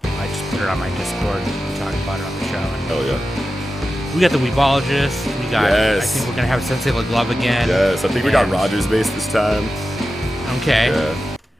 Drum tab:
CC |----------------|----------------|----------------|----------------|
HH |o-o-o-o-o-o-o-o-|o-o-o-o-o-o-o-o-|o-o-o-o-o-o-o-o-|o-o-o-o-o-o-----|
SD |----o--o----o---|----o--o----o---|----o-------o---|----o--o----o-oo|
BD |o-----o---o-----|o-----o---o-----|o-----o---o-----|o-----o---o-----|

CC |x---------------|----------------|
HH |--o-o-o-o-o-o-o-|o-o-o-o-o-o-o-o-|
SD |----o-------o---|----o--o----o---|
BD |o-----o---o-----|o-----o---o-----|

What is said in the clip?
I just put it on my Discord and we talk about it on the show. And Hell yeah. we got the Weebologist. We got. I think we're gonna have Sensei LeGlove again. Yes, I think we got Rogers base this time. Okay. Yeah.